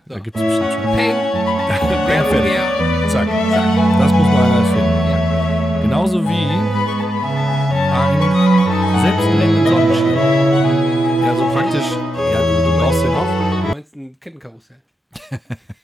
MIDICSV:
0, 0, Header, 1, 5, 480
1, 0, Start_track
1, 0, Key_signature, 3, "major"
1, 0, Tempo, 488202
1, 347, Time_signature, 3, 2, 24, 8
1, 4182, Tempo, 496689
1, 6106, Key_signature, 4, "major"
1, 7062, Tempo, 484653
1, 9462, Tempo, 498339
1, 13386, End_track
2, 0, Start_track
2, 0, Title_t, "Violin"
2, 0, Program_c, 0, 40
2, 345, Note_on_c, 0, 76, 52
2, 573, Note_off_c, 0, 76, 0
2, 605, Note_on_c, 0, 78, 52
2, 684, Note_off_c, 0, 78, 0
2, 844, Note_on_c, 0, 80, 57
2, 960, Note_on_c, 0, 81, 51
2, 975, Note_off_c, 0, 80, 0
2, 1076, Note_on_c, 0, 78, 54
2, 1091, Note_off_c, 0, 81, 0
2, 1209, Note_on_c, 0, 80, 45
2, 1224, Note_off_c, 0, 78, 0
2, 1322, Note_off_c, 0, 80, 0
2, 1328, Note_on_c, 0, 81, 61
2, 1373, Note_off_c, 0, 81, 0
2, 1441, Note_on_c, 0, 83, 57
2, 1487, Note_off_c, 0, 83, 0
2, 1560, Note_on_c, 0, 81, 59
2, 1606, Note_off_c, 0, 81, 0
2, 1680, Note_on_c, 0, 80, 57
2, 1788, Note_off_c, 0, 80, 0
2, 1794, Note_on_c, 0, 78, 64
2, 2155, Note_on_c, 0, 74, 64
2, 2170, Note_off_c, 0, 78, 0
2, 3227, Note_off_c, 0, 74, 0
2, 3233, Note_on_c, 0, 76, 76
2, 3465, Note_on_c, 0, 78, 64
2, 3479, Note_off_c, 0, 76, 0
2, 3714, Note_on_c, 0, 80, 72
2, 3729, Note_off_c, 0, 78, 0
2, 3824, Note_off_c, 0, 80, 0
2, 3830, Note_on_c, 0, 81, 67
2, 3876, Note_off_c, 0, 81, 0
2, 3940, Note_on_c, 0, 78, 64
2, 3989, Note_off_c, 0, 78, 0
2, 4058, Note_on_c, 0, 80, 62
2, 4107, Note_off_c, 0, 80, 0
2, 4173, Note_on_c, 0, 78, 63
2, 4526, Note_off_c, 0, 78, 0
2, 4545, Note_on_c, 0, 74, 54
2, 4656, Note_on_c, 0, 76, 52
2, 4670, Note_off_c, 0, 74, 0
2, 5864, Note_off_c, 0, 76, 0
2, 6107, Note_on_c, 0, 80, 56
2, 6329, Note_off_c, 0, 80, 0
2, 6349, Note_on_c, 0, 81, 47
2, 6426, Note_off_c, 0, 81, 0
2, 6588, Note_on_c, 0, 83, 58
2, 6703, Note_off_c, 0, 83, 0
2, 6715, Note_on_c, 0, 85, 52
2, 6760, Note_off_c, 0, 85, 0
2, 6828, Note_on_c, 0, 81, 53
2, 6875, Note_off_c, 0, 81, 0
2, 6937, Note_on_c, 0, 83, 49
2, 7057, Note_on_c, 0, 80, 56
2, 7072, Note_off_c, 0, 83, 0
2, 7179, Note_off_c, 0, 80, 0
2, 7189, Note_on_c, 0, 81, 54
2, 7236, Note_off_c, 0, 81, 0
2, 7302, Note_on_c, 0, 80, 59
2, 7416, Note_off_c, 0, 80, 0
2, 7422, Note_on_c, 0, 80, 58
2, 7470, Note_off_c, 0, 80, 0
2, 7545, Note_on_c, 0, 81, 64
2, 7780, Note_off_c, 0, 81, 0
2, 7793, Note_on_c, 0, 83, 57
2, 7872, Note_off_c, 0, 83, 0
2, 8031, Note_on_c, 0, 85, 67
2, 8077, Note_off_c, 0, 85, 0
2, 8166, Note_on_c, 0, 87, 61
2, 8280, Note_on_c, 0, 83, 67
2, 8295, Note_off_c, 0, 87, 0
2, 8392, Note_on_c, 0, 85, 61
2, 8407, Note_off_c, 0, 83, 0
2, 8500, Note_off_c, 0, 85, 0
2, 8506, Note_on_c, 0, 81, 75
2, 8633, Note_on_c, 0, 80, 74
2, 8648, Note_off_c, 0, 81, 0
2, 8748, Note_on_c, 0, 78, 74
2, 8763, Note_off_c, 0, 80, 0
2, 8871, Note_on_c, 0, 75, 67
2, 8886, Note_off_c, 0, 78, 0
2, 8979, Note_off_c, 0, 75, 0
2, 8985, Note_on_c, 0, 71, 74
2, 9064, Note_off_c, 0, 71, 0
2, 9210, Note_on_c, 0, 73, 64
2, 9289, Note_off_c, 0, 73, 0
2, 9459, Note_on_c, 0, 75, 70
2, 9506, Note_off_c, 0, 75, 0
2, 9565, Note_on_c, 0, 76, 62
2, 9615, Note_off_c, 0, 76, 0
2, 9691, Note_on_c, 0, 73, 64
2, 9739, Note_off_c, 0, 73, 0
2, 9825, Note_on_c, 0, 75, 57
2, 9936, Note_on_c, 0, 76, 69
2, 9951, Note_off_c, 0, 75, 0
2, 10295, Note_off_c, 0, 76, 0
2, 10301, Note_on_c, 0, 78, 54
2, 10409, Note_on_c, 0, 80, 60
2, 10423, Note_off_c, 0, 78, 0
2, 11632, Note_off_c, 0, 80, 0
2, 12347, Note_on_c, 0, 80, 40
2, 12828, Note_on_c, 0, 78, 40
2, 12842, Note_off_c, 0, 80, 0
2, 13298, Note_off_c, 0, 78, 0
2, 13304, Note_on_c, 0, 76, 43
2, 13386, Note_off_c, 0, 76, 0
2, 13386, End_track
3, 0, Start_track
3, 0, Title_t, "Violin"
3, 0, Program_c, 1, 40
3, 347, Note_on_c, 1, 73, 47
3, 800, Note_off_c, 1, 73, 0
3, 833, Note_on_c, 1, 73, 50
3, 2749, Note_on_c, 1, 71, 53
3, 2764, Note_off_c, 1, 73, 0
3, 3218, Note_off_c, 1, 71, 0
3, 3224, Note_on_c, 1, 69, 55
3, 3703, Note_on_c, 1, 71, 60
3, 3718, Note_off_c, 1, 69, 0
3, 4651, Note_off_c, 1, 71, 0
3, 4657, Note_on_c, 1, 73, 48
3, 5840, Note_off_c, 1, 73, 0
3, 6112, Note_on_c, 1, 71, 47
3, 7025, Note_off_c, 1, 71, 0
3, 7061, Note_on_c, 1, 76, 46
3, 7539, Note_on_c, 1, 73, 50
3, 7554, Note_off_c, 1, 76, 0
3, 8017, Note_on_c, 1, 71, 50
3, 8032, Note_off_c, 1, 73, 0
3, 8482, Note_off_c, 1, 71, 0
3, 8488, Note_on_c, 1, 69, 56
3, 8986, Note_on_c, 1, 68, 59
3, 9001, Note_off_c, 1, 69, 0
3, 9455, Note_on_c, 1, 71, 61
3, 9470, Note_off_c, 1, 68, 0
3, 9933, Note_off_c, 1, 71, 0
3, 9939, Note_on_c, 1, 73, 53
3, 10407, Note_off_c, 1, 73, 0
3, 10413, Note_on_c, 1, 68, 38
3, 10847, Note_off_c, 1, 68, 0
3, 10907, Note_on_c, 1, 71, 39
3, 11152, Note_on_c, 1, 73, 37
3, 11167, Note_off_c, 1, 71, 0
3, 11388, Note_off_c, 1, 73, 0
3, 11394, Note_on_c, 1, 75, 39
3, 11519, Note_on_c, 1, 76, 37
3, 11533, Note_off_c, 1, 75, 0
3, 11625, Note_off_c, 1, 76, 0
3, 11631, Note_on_c, 1, 71, 39
3, 11708, Note_off_c, 1, 71, 0
3, 11871, Note_on_c, 1, 73, 57
3, 12585, Note_on_c, 1, 71, 53
3, 12600, Note_off_c, 1, 73, 0
3, 12823, Note_on_c, 1, 69, 52
3, 12838, Note_off_c, 1, 71, 0
3, 13183, Note_on_c, 1, 66, 45
3, 13197, Note_off_c, 1, 69, 0
3, 13285, Note_off_c, 1, 66, 0
3, 13290, Note_on_c, 1, 64, 55
3, 13386, Note_off_c, 1, 64, 0
3, 13386, End_track
4, 0, Start_track
4, 0, Title_t, "Viola"
4, 0, Program_c, 2, 41
4, 353, Note_on_c, 2, 64, 37
4, 598, Note_on_c, 2, 61, 33
4, 613, Note_off_c, 2, 64, 0
4, 828, Note_on_c, 2, 64, 38
4, 842, Note_off_c, 2, 61, 0
4, 1074, Note_on_c, 2, 61, 36
4, 1089, Note_off_c, 2, 64, 0
4, 1309, Note_off_c, 2, 61, 0
4, 1315, Note_on_c, 2, 57, 37
4, 1554, Note_on_c, 2, 61, 35
4, 1568, Note_off_c, 2, 57, 0
4, 1787, Note_off_c, 2, 61, 0
4, 1793, Note_on_c, 2, 62, 40
4, 2029, Note_on_c, 2, 59, 40
4, 2044, Note_off_c, 2, 62, 0
4, 2272, Note_on_c, 2, 62, 44
4, 2287, Note_off_c, 2, 59, 0
4, 2506, Note_on_c, 2, 59, 41
4, 2521, Note_off_c, 2, 62, 0
4, 2739, Note_off_c, 2, 59, 0
4, 2745, Note_on_c, 2, 59, 47
4, 2988, Note_on_c, 2, 56, 46
4, 3002, Note_off_c, 2, 59, 0
4, 3223, Note_off_c, 2, 56, 0
4, 3229, Note_on_c, 2, 57, 53
4, 4143, Note_off_c, 2, 57, 0
4, 4180, Note_on_c, 2, 57, 49
4, 4647, Note_off_c, 2, 57, 0
4, 4660, Note_on_c, 2, 57, 43
4, 5622, Note_on_c, 2, 56, 38
4, 5637, Note_off_c, 2, 57, 0
4, 5910, Note_off_c, 2, 56, 0
4, 6107, Note_on_c, 2, 59, 43
4, 7504, Note_off_c, 2, 59, 0
4, 7545, Note_on_c, 2, 61, 44
4, 8484, Note_off_c, 2, 61, 0
4, 8504, Note_on_c, 2, 63, 53
4, 8971, Note_off_c, 2, 63, 0
4, 8982, Note_on_c, 2, 64, 58
4, 9898, Note_off_c, 2, 64, 0
4, 9928, Note_on_c, 2, 64, 52
4, 10406, Note_off_c, 2, 64, 0
4, 10418, Note_on_c, 2, 64, 40
4, 11398, Note_on_c, 2, 63, 33
4, 11412, Note_off_c, 2, 64, 0
4, 11685, Note_off_c, 2, 63, 0
4, 11871, Note_on_c, 2, 68, 35
4, 12113, Note_on_c, 2, 64, 31
4, 12127, Note_off_c, 2, 68, 0
4, 12347, Note_on_c, 2, 68, 35
4, 12361, Note_off_c, 2, 64, 0
4, 12585, Note_on_c, 2, 64, 33
4, 12600, Note_off_c, 2, 68, 0
4, 12825, Note_off_c, 2, 64, 0
4, 12832, Note_on_c, 2, 66, 34
4, 13065, Note_on_c, 2, 63, 33
4, 13080, Note_off_c, 2, 66, 0
4, 13294, Note_off_c, 2, 63, 0
4, 13300, Note_on_c, 2, 68, 37
4, 13386, Note_off_c, 2, 68, 0
4, 13386, End_track
5, 0, Start_track
5, 0, Title_t, "Cello"
5, 0, Program_c, 3, 42
5, 343, Note_on_c, 3, 45, 48
5, 752, Note_off_c, 3, 45, 0
5, 827, Note_on_c, 3, 45, 47
5, 1232, Note_off_c, 3, 45, 0
5, 1311, Note_on_c, 3, 42, 48
5, 1714, Note_off_c, 3, 42, 0
5, 1790, Note_on_c, 3, 38, 57
5, 2193, Note_off_c, 3, 38, 0
5, 2265, Note_on_c, 3, 38, 57
5, 2669, Note_off_c, 3, 38, 0
5, 2744, Note_on_c, 3, 40, 65
5, 3145, Note_off_c, 3, 40, 0
5, 3227, Note_on_c, 3, 42, 55
5, 4619, Note_off_c, 3, 42, 0
5, 4663, Note_on_c, 3, 40, 44
5, 5606, Note_off_c, 3, 40, 0
5, 5622, Note_on_c, 3, 40, 40
5, 5699, Note_off_c, 3, 40, 0
5, 6110, Note_on_c, 3, 44, 41
5, 6590, Note_on_c, 3, 56, 42
5, 6604, Note_off_c, 3, 44, 0
5, 7063, Note_off_c, 3, 56, 0
5, 7068, Note_on_c, 3, 49, 44
5, 7537, Note_off_c, 3, 49, 0
5, 7552, Note_on_c, 3, 42, 50
5, 8019, Note_off_c, 3, 42, 0
5, 8033, Note_on_c, 3, 54, 53
5, 8497, Note_off_c, 3, 54, 0
5, 8505, Note_on_c, 3, 42, 58
5, 8968, Note_off_c, 3, 42, 0
5, 8974, Note_on_c, 3, 44, 57
5, 9424, Note_off_c, 3, 44, 0
5, 9462, Note_on_c, 3, 47, 52
5, 9932, Note_on_c, 3, 49, 54
5, 9947, Note_off_c, 3, 47, 0
5, 10410, Note_off_c, 3, 49, 0
5, 10416, Note_on_c, 3, 47, 41
5, 11373, Note_off_c, 3, 47, 0
5, 11397, Note_on_c, 3, 47, 33
5, 11679, Note_off_c, 3, 47, 0
5, 11879, Note_on_c, 3, 40, 40
5, 12788, Note_off_c, 3, 40, 0
5, 12824, Note_on_c, 3, 42, 41
5, 13297, Note_on_c, 3, 44, 41
5, 13311, Note_off_c, 3, 42, 0
5, 13386, Note_off_c, 3, 44, 0
5, 13386, End_track
0, 0, End_of_file